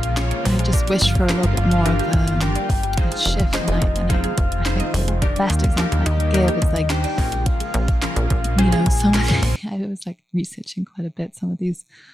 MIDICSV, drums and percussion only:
0, 0, Header, 1, 2, 480
1, 0, Start_track
1, 0, Key_signature, -3, "major"
1, 0, Tempo, 560748
1, 627, Time_signature, 4, 2, 24, 8
1, 8182, End_track
2, 0, Start_track
2, 0, Title_t, "Drums"
2, 27, Note_on_c, 9, 42, 55
2, 113, Note_off_c, 9, 42, 0
2, 144, Note_on_c, 9, 38, 99
2, 147, Note_on_c, 9, 39, 118
2, 148, Note_on_c, 9, 42, 81
2, 230, Note_off_c, 9, 38, 0
2, 233, Note_off_c, 9, 39, 0
2, 233, Note_off_c, 9, 42, 0
2, 266, Note_on_c, 9, 42, 54
2, 352, Note_off_c, 9, 42, 0
2, 389, Note_on_c, 9, 46, 74
2, 475, Note_off_c, 9, 46, 0
2, 506, Note_on_c, 9, 42, 56
2, 592, Note_off_c, 9, 42, 0
2, 627, Note_on_c, 9, 36, 122
2, 627, Note_on_c, 9, 42, 87
2, 713, Note_off_c, 9, 36, 0
2, 713, Note_off_c, 9, 42, 0
2, 748, Note_on_c, 9, 42, 60
2, 834, Note_off_c, 9, 42, 0
2, 865, Note_on_c, 9, 42, 68
2, 951, Note_off_c, 9, 42, 0
2, 987, Note_on_c, 9, 42, 61
2, 988, Note_on_c, 9, 36, 95
2, 1073, Note_off_c, 9, 36, 0
2, 1073, Note_off_c, 9, 42, 0
2, 1106, Note_on_c, 9, 38, 94
2, 1107, Note_on_c, 9, 42, 93
2, 1109, Note_on_c, 9, 39, 119
2, 1191, Note_off_c, 9, 38, 0
2, 1193, Note_off_c, 9, 42, 0
2, 1194, Note_off_c, 9, 39, 0
2, 1227, Note_on_c, 9, 42, 52
2, 1313, Note_off_c, 9, 42, 0
2, 1347, Note_on_c, 9, 42, 81
2, 1432, Note_off_c, 9, 42, 0
2, 1467, Note_on_c, 9, 42, 48
2, 1553, Note_off_c, 9, 42, 0
2, 1589, Note_on_c, 9, 42, 92
2, 1675, Note_off_c, 9, 42, 0
2, 1707, Note_on_c, 9, 42, 49
2, 1792, Note_off_c, 9, 42, 0
2, 1825, Note_on_c, 9, 42, 82
2, 1826, Note_on_c, 9, 36, 103
2, 1910, Note_off_c, 9, 42, 0
2, 1912, Note_off_c, 9, 36, 0
2, 1948, Note_on_c, 9, 42, 55
2, 2033, Note_off_c, 9, 42, 0
2, 2064, Note_on_c, 9, 38, 97
2, 2068, Note_on_c, 9, 39, 121
2, 2068, Note_on_c, 9, 42, 76
2, 2150, Note_off_c, 9, 38, 0
2, 2153, Note_off_c, 9, 39, 0
2, 2154, Note_off_c, 9, 42, 0
2, 2187, Note_on_c, 9, 42, 52
2, 2272, Note_off_c, 9, 42, 0
2, 2306, Note_on_c, 9, 36, 96
2, 2310, Note_on_c, 9, 46, 74
2, 2391, Note_off_c, 9, 36, 0
2, 2395, Note_off_c, 9, 46, 0
2, 2426, Note_on_c, 9, 42, 58
2, 2512, Note_off_c, 9, 42, 0
2, 2547, Note_on_c, 9, 36, 121
2, 2547, Note_on_c, 9, 42, 88
2, 2632, Note_off_c, 9, 42, 0
2, 2633, Note_off_c, 9, 36, 0
2, 2668, Note_on_c, 9, 42, 58
2, 2754, Note_off_c, 9, 42, 0
2, 2785, Note_on_c, 9, 42, 72
2, 2871, Note_off_c, 9, 42, 0
2, 2907, Note_on_c, 9, 42, 62
2, 2908, Note_on_c, 9, 36, 96
2, 2993, Note_off_c, 9, 42, 0
2, 2994, Note_off_c, 9, 36, 0
2, 3026, Note_on_c, 9, 38, 97
2, 3027, Note_on_c, 9, 42, 91
2, 3029, Note_on_c, 9, 39, 121
2, 3112, Note_off_c, 9, 38, 0
2, 3113, Note_off_c, 9, 42, 0
2, 3115, Note_off_c, 9, 39, 0
2, 3148, Note_on_c, 9, 42, 53
2, 3233, Note_off_c, 9, 42, 0
2, 3268, Note_on_c, 9, 42, 79
2, 3269, Note_on_c, 9, 36, 96
2, 3353, Note_off_c, 9, 42, 0
2, 3355, Note_off_c, 9, 36, 0
2, 3387, Note_on_c, 9, 42, 50
2, 3473, Note_off_c, 9, 42, 0
2, 3508, Note_on_c, 9, 36, 91
2, 3510, Note_on_c, 9, 42, 91
2, 3594, Note_off_c, 9, 36, 0
2, 3595, Note_off_c, 9, 42, 0
2, 3628, Note_on_c, 9, 42, 49
2, 3713, Note_off_c, 9, 42, 0
2, 3746, Note_on_c, 9, 42, 80
2, 3747, Note_on_c, 9, 36, 97
2, 3831, Note_off_c, 9, 42, 0
2, 3832, Note_off_c, 9, 36, 0
2, 3868, Note_on_c, 9, 42, 53
2, 3954, Note_off_c, 9, 42, 0
2, 3985, Note_on_c, 9, 38, 98
2, 3988, Note_on_c, 9, 39, 118
2, 3988, Note_on_c, 9, 42, 79
2, 4070, Note_off_c, 9, 38, 0
2, 4074, Note_off_c, 9, 39, 0
2, 4074, Note_off_c, 9, 42, 0
2, 4107, Note_on_c, 9, 42, 53
2, 4193, Note_off_c, 9, 42, 0
2, 4230, Note_on_c, 9, 46, 78
2, 4316, Note_off_c, 9, 46, 0
2, 4348, Note_on_c, 9, 42, 58
2, 4433, Note_off_c, 9, 42, 0
2, 4468, Note_on_c, 9, 36, 117
2, 4468, Note_on_c, 9, 42, 90
2, 4554, Note_off_c, 9, 36, 0
2, 4554, Note_off_c, 9, 42, 0
2, 4589, Note_on_c, 9, 42, 58
2, 4675, Note_off_c, 9, 42, 0
2, 4706, Note_on_c, 9, 42, 71
2, 4792, Note_off_c, 9, 42, 0
2, 4828, Note_on_c, 9, 42, 61
2, 4829, Note_on_c, 9, 36, 99
2, 4914, Note_off_c, 9, 36, 0
2, 4914, Note_off_c, 9, 42, 0
2, 4947, Note_on_c, 9, 38, 96
2, 4948, Note_on_c, 9, 42, 84
2, 4950, Note_on_c, 9, 39, 118
2, 5033, Note_off_c, 9, 38, 0
2, 5034, Note_off_c, 9, 42, 0
2, 5036, Note_off_c, 9, 39, 0
2, 5068, Note_on_c, 9, 42, 52
2, 5154, Note_off_c, 9, 42, 0
2, 5188, Note_on_c, 9, 42, 78
2, 5273, Note_off_c, 9, 42, 0
2, 5308, Note_on_c, 9, 42, 51
2, 5393, Note_off_c, 9, 42, 0
2, 5430, Note_on_c, 9, 42, 97
2, 5516, Note_off_c, 9, 42, 0
2, 5548, Note_on_c, 9, 42, 49
2, 5634, Note_off_c, 9, 42, 0
2, 5665, Note_on_c, 9, 42, 80
2, 5667, Note_on_c, 9, 36, 102
2, 5751, Note_off_c, 9, 42, 0
2, 5752, Note_off_c, 9, 36, 0
2, 5788, Note_on_c, 9, 42, 56
2, 5873, Note_off_c, 9, 42, 0
2, 5905, Note_on_c, 9, 38, 96
2, 5908, Note_on_c, 9, 39, 120
2, 5908, Note_on_c, 9, 42, 78
2, 5990, Note_off_c, 9, 38, 0
2, 5993, Note_off_c, 9, 39, 0
2, 5994, Note_off_c, 9, 42, 0
2, 6026, Note_on_c, 9, 42, 53
2, 6112, Note_off_c, 9, 42, 0
2, 6146, Note_on_c, 9, 36, 100
2, 6149, Note_on_c, 9, 46, 72
2, 6232, Note_off_c, 9, 36, 0
2, 6235, Note_off_c, 9, 46, 0
2, 6267, Note_on_c, 9, 42, 57
2, 6352, Note_off_c, 9, 42, 0
2, 6387, Note_on_c, 9, 42, 85
2, 6388, Note_on_c, 9, 36, 125
2, 6473, Note_off_c, 9, 36, 0
2, 6473, Note_off_c, 9, 42, 0
2, 6509, Note_on_c, 9, 42, 58
2, 6594, Note_off_c, 9, 42, 0
2, 6626, Note_on_c, 9, 42, 69
2, 6712, Note_off_c, 9, 42, 0
2, 6748, Note_on_c, 9, 36, 95
2, 6748, Note_on_c, 9, 42, 61
2, 6833, Note_off_c, 9, 42, 0
2, 6834, Note_off_c, 9, 36, 0
2, 6867, Note_on_c, 9, 38, 96
2, 6868, Note_on_c, 9, 42, 90
2, 6870, Note_on_c, 9, 39, 122
2, 6952, Note_off_c, 9, 38, 0
2, 6954, Note_off_c, 9, 42, 0
2, 6955, Note_off_c, 9, 39, 0
2, 6988, Note_on_c, 9, 42, 53
2, 7074, Note_off_c, 9, 42, 0
2, 7108, Note_on_c, 9, 42, 77
2, 7109, Note_on_c, 9, 36, 98
2, 7193, Note_off_c, 9, 42, 0
2, 7195, Note_off_c, 9, 36, 0
2, 7228, Note_on_c, 9, 42, 50
2, 7313, Note_off_c, 9, 42, 0
2, 7350, Note_on_c, 9, 42, 91
2, 7435, Note_off_c, 9, 42, 0
2, 7468, Note_on_c, 9, 42, 50
2, 7553, Note_off_c, 9, 42, 0
2, 7585, Note_on_c, 9, 42, 82
2, 7587, Note_on_c, 9, 36, 102
2, 7670, Note_off_c, 9, 42, 0
2, 7672, Note_off_c, 9, 36, 0
2, 7707, Note_on_c, 9, 42, 55
2, 7793, Note_off_c, 9, 42, 0
2, 7824, Note_on_c, 9, 38, 92
2, 7827, Note_on_c, 9, 39, 118
2, 7827, Note_on_c, 9, 42, 81
2, 7910, Note_off_c, 9, 38, 0
2, 7913, Note_off_c, 9, 39, 0
2, 7913, Note_off_c, 9, 42, 0
2, 7946, Note_on_c, 9, 42, 51
2, 8032, Note_off_c, 9, 42, 0
2, 8070, Note_on_c, 9, 46, 75
2, 8155, Note_off_c, 9, 46, 0
2, 8182, End_track
0, 0, End_of_file